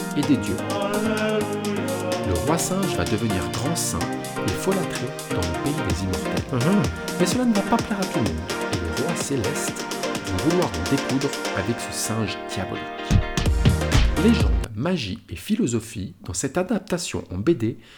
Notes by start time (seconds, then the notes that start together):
Already playing: F3 G3 A#3 D#4 F4 G4 A#4 D#5
0.11 closed hi-hat
0.22 G#2 D#3 G#3 A#3 C4 D#4 G#4 A#4 C5, snare, closed hi-hat
0.35 closed hi-hat
0.46 open hi-hat
0.57 G#2 G#3 A#3 C4 D#4 C5, closed hi-hat
0.70 snare, closed hi-hat
0.82 closed hi-hat
0.94 G#3 A#3 C4 D#4 A#4, open hi-hat
1.05 G#2 G#3 A#3 C4 D#4, closed hi-hat
1.17 snare, closed hi-hat
1.29 closed hi-hat
1.40 G#2 G#3 A#3 C4 D#4 G#4, open hi-hat
1.53 closed hi-hat
1.65 snare, closed hi-hat
1.76 G#2 G#3 A#3 C4 D#4 A#4, closed hi-hat
1.88 open hi-hat
2.00 closed hi-hat
2.11 A#2 D3 F3 A#3 D4 F4 D5, snare, closed hi-hat
2.24 closed hi-hat
2.35 open hi-hat
2.47 A#2 F3 A#3 D4 F4 G4, closed hi-hat
2.59 snare, closed hi-hat
2.71 closed hi-hat
2.83 A#3 D4 F4, open hi-hat
2.94 A#2 F3 A#3 D4 F4, closed hi-hat
3.06 snare, closed hi-hat
3.18 closed hi-hat
3.29 A#2 F3 A#3 D4 F4, open hi-hat
3.42 closed hi-hat
3.54 snare, closed hi-hat
3.65 A#2 F3 A#3 D4 F4, closed hi-hat
3.77 open hi-hat
3.89 closed hi-hat
4.00 C3 D#3 G3 C4 D#4 G4 D#5, snare, closed hi-hat
4.13 closed hi-hat
4.24 open hi-hat
4.35 C3 G3 C4 D#4 G4 A#4, closed hi-hat
4.48 snare, closed hi-hat
4.60 closed hi-hat
4.72 C4 D#4 G4, open hi-hat
4.83 C3 G3 C4 D#4 G4, closed hi-hat
4.95 snare, closed hi-hat
5.07 closed hi-hat
5.19 open hi-hat
5.30 C3 G3 C4 D#4 A#4, closed hi-hat
5.42 snare, closed hi-hat
5.54 C4 D#4 F4, closed hi-hat
5.66 open hi-hat
5.77 G3 C4 D#4 G4 A#4, closed hi-hat
5.89 F3 G3 A#3 D#4 F4 A#4 D#5, kick, snare, closed hi-hat, riser
6.02 closed hi-hat
6.13 snare, open hi-hat
6.25 G3 A#3 D#4 F4 C5, closed hi-hat
6.37 kick, snare, closed hi-hat
6.49 closed hi-hat
6.61 G3 A#3 D#4 F4 A#4, snare, open hi-hat
6.72 G3 A#3 D#4 F4, closed hi-hat
6.84 G3 A#3 D#4 F4 A#4, kick, snare, closed hi-hat
6.96 closed hi-hat
7.08 snare, open hi-hat
7.19 G3 A#3 D#4 F4 C5, closed hi-hat
7.32 kick, snare, closed hi-hat
7.43 closed hi-hat
7.55 G3 A#3 D#4 F4 A#4, snare, open hi-hat
7.66 G3 A#3 D#4 F4, closed hi-hat
7.78 D#3 G3 A#3 D#4 F4 A#4 C5 G#5, kick, snare, closed hi-hat
7.91 closed hi-hat
8.02 snare, open hi-hat
8.13 G3 A#3 D#4 F4 C5, closed hi-hat
8.26 kick, snare, closed hi-hat
8.38 closed hi-hat
8.50 G3 A#3 D#4 F4 A#4, snare, open hi-hat
8.61 G3 A#3 D#4 F4, closed hi-hat
8.72 G3 A#3 D#4 F4 A#4, kick, snare, closed hi-hat
8.85 closed hi-hat
8.97 snare, open hi-hat
9.08 G3 A#3 D#4 F4 C5, closed hi-hat
9.20 kick, snare, closed hi-hat
9.32 closed hi-hat
9.44 G3 A#3 D#4 F4 A#4, snare, open hi-hat
9.55 G3 A#3 D#4 F4, closed hi-hat
9.67 D3 G3 A#3 D4 F4 A#4 D5, kick, snare, closed hi-hat
9.79 snare, closed hi-hat
9.91 snare, open hi-hat
10.02 G3 A#3 D4 F4 C5, snare, closed hi-hat
10.14 G3 A#3 D4 F4 A#4, kick, snare, closed hi-hat
10.27 snare, closed hi-hat
10.39 snare, open hi-hat
10.50 G3 A#3 D4 F4 C5, snare, closed hi-hat
10.62 G3 A#3 D4 F4 A#4, kick, snare, closed hi-hat
10.74 snare, closed hi-hat
10.86 snare, open hi-hat
10.97 G3 A#3 D4 F4 C5, snare, closed hi-hat
11.09 G3 A#3 D4 F4 A#4, kick, snare, closed hi-hat
11.21 snare, closed hi-hat
11.33 snare, open hi-hat
11.44 G3 A#3 D4 F4 C5, snare, closed hi-hat
11.56 G3 A#3 D#4 F4
11.80 G3 A#3 D#4 F4
12.03 G3 A#3 D#4 F4
12.27 G3 A#3 D#4 F4
12.51 G3 A#3 D#4 F4, swell
12.74 G3 A#3 D#4 F4
12.98 G3 A#3 D#4 F4
13.21 G3 A#3 D#4 F4
13.46 D#2 D#3 G3 A#3 D#4 F4 G4 A#4, kick, closed hi-hat, crash
13.69 open hi-hat
13.81 D#2 G3 A#3 D#4 F4 C5, closed hi-hat
13.93 kick, clap, closed hi-hat
14.05 closed hi-hat
14.16 D#2 G3 A#3 D#4 F4 A#4, open hi-hat
14.28 closed hi-hat
14.40 kick, closed hi-hat